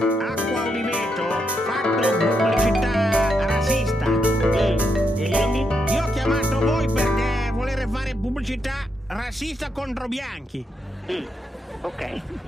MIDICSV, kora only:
0, 0, Header, 1, 2, 480
1, 0, Start_track
1, 0, Key_signature, 1, "major"
1, 0, Tempo, 366077
1, 492, Time_signature, 12, 3, 24, 8
1, 15793, End_track
2, 0, Start_track
2, 0, Title_t, "Kora"
2, 0, Program_c, 0, 46
2, 0, Note_on_c, 0, 59, 71
2, 0, Note_on_c, 0, 69, 64
2, 0, Note_on_c, 0, 74, 60
2, 16, Note_on_c, 0, 45, 71
2, 257, Note_off_c, 0, 74, 0
2, 494, Note_on_c, 0, 43, 77
2, 495, Note_on_c, 0, 79, 66
2, 557, Note_off_c, 0, 45, 0
2, 619, Note_on_c, 0, 78, 63
2, 737, Note_on_c, 0, 76, 67
2, 854, Note_off_c, 0, 78, 0
2, 859, Note_on_c, 0, 78, 72
2, 938, Note_off_c, 0, 79, 0
2, 973, Note_on_c, 0, 79, 73
2, 1096, Note_off_c, 0, 76, 0
2, 1102, Note_on_c, 0, 76, 67
2, 1217, Note_on_c, 0, 55, 72
2, 1217, Note_on_c, 0, 74, 64
2, 1244, Note_off_c, 0, 59, 0
2, 1296, Note_off_c, 0, 78, 0
2, 1346, Note_on_c, 0, 72, 61
2, 1464, Note_on_c, 0, 71, 69
2, 1504, Note_off_c, 0, 69, 0
2, 1582, Note_off_c, 0, 72, 0
2, 1587, Note_on_c, 0, 72, 65
2, 1705, Note_off_c, 0, 74, 0
2, 1711, Note_on_c, 0, 59, 72
2, 1711, Note_on_c, 0, 74, 62
2, 1826, Note_off_c, 0, 72, 0
2, 1831, Note_on_c, 0, 72, 70
2, 1910, Note_off_c, 0, 71, 0
2, 1944, Note_on_c, 0, 71, 69
2, 2003, Note_off_c, 0, 43, 0
2, 2003, Note_off_c, 0, 55, 0
2, 2059, Note_on_c, 0, 69, 67
2, 2176, Note_on_c, 0, 67, 65
2, 2195, Note_off_c, 0, 79, 0
2, 2298, Note_on_c, 0, 66, 67
2, 2412, Note_on_c, 0, 64, 68
2, 2418, Note_on_c, 0, 45, 77
2, 2457, Note_off_c, 0, 76, 0
2, 2523, Note_off_c, 0, 66, 0
2, 2528, Note_on_c, 0, 66, 67
2, 2607, Note_off_c, 0, 67, 0
2, 2661, Note_on_c, 0, 67, 72
2, 2776, Note_off_c, 0, 69, 0
2, 2781, Note_on_c, 0, 69, 67
2, 2878, Note_off_c, 0, 45, 0
2, 2888, Note_off_c, 0, 67, 0
2, 2893, Note_on_c, 0, 45, 77
2, 2893, Note_on_c, 0, 67, 70
2, 2972, Note_off_c, 0, 66, 0
2, 3021, Note_on_c, 0, 66, 65
2, 3132, Note_off_c, 0, 64, 0
2, 3138, Note_on_c, 0, 64, 66
2, 3164, Note_off_c, 0, 74, 0
2, 3267, Note_on_c, 0, 62, 64
2, 3384, Note_on_c, 0, 43, 81
2, 3388, Note_off_c, 0, 72, 0
2, 3448, Note_off_c, 0, 45, 0
2, 3463, Note_off_c, 0, 66, 0
2, 3556, Note_off_c, 0, 71, 0
2, 4113, Note_on_c, 0, 55, 77
2, 4154, Note_off_c, 0, 59, 0
2, 4509, Note_off_c, 0, 69, 0
2, 4587, Note_on_c, 0, 74, 62
2, 4588, Note_on_c, 0, 59, 74
2, 4745, Note_off_c, 0, 67, 0
2, 4892, Note_off_c, 0, 43, 0
2, 4892, Note_off_c, 0, 55, 0
2, 5076, Note_on_c, 0, 69, 64
2, 5192, Note_off_c, 0, 64, 0
2, 5320, Note_on_c, 0, 45, 77
2, 5469, Note_off_c, 0, 62, 0
2, 5556, Note_off_c, 0, 69, 0
2, 5561, Note_on_c, 0, 69, 69
2, 5792, Note_off_c, 0, 45, 0
2, 5807, Note_on_c, 0, 45, 75
2, 6040, Note_off_c, 0, 74, 0
2, 6285, Note_on_c, 0, 43, 74
2, 6336, Note_off_c, 0, 45, 0
2, 6996, Note_on_c, 0, 55, 77
2, 7031, Note_off_c, 0, 59, 0
2, 7289, Note_off_c, 0, 69, 0
2, 7478, Note_on_c, 0, 59, 68
2, 7482, Note_on_c, 0, 74, 59
2, 7777, Note_off_c, 0, 55, 0
2, 7778, Note_off_c, 0, 43, 0
2, 7958, Note_on_c, 0, 69, 61
2, 8195, Note_on_c, 0, 45, 75
2, 8428, Note_off_c, 0, 69, 0
2, 8434, Note_on_c, 0, 69, 64
2, 8655, Note_off_c, 0, 45, 0
2, 8671, Note_on_c, 0, 45, 69
2, 8935, Note_off_c, 0, 74, 0
2, 9150, Note_on_c, 0, 43, 68
2, 9199, Note_on_c, 0, 55, 68
2, 9217, Note_off_c, 0, 45, 0
2, 9250, Note_on_c, 0, 67, 67
2, 9922, Note_off_c, 0, 59, 0
2, 10161, Note_off_c, 0, 69, 0
2, 13228, Note_off_c, 0, 43, 0
2, 13277, Note_off_c, 0, 55, 0
2, 13328, Note_off_c, 0, 67, 0
2, 15793, End_track
0, 0, End_of_file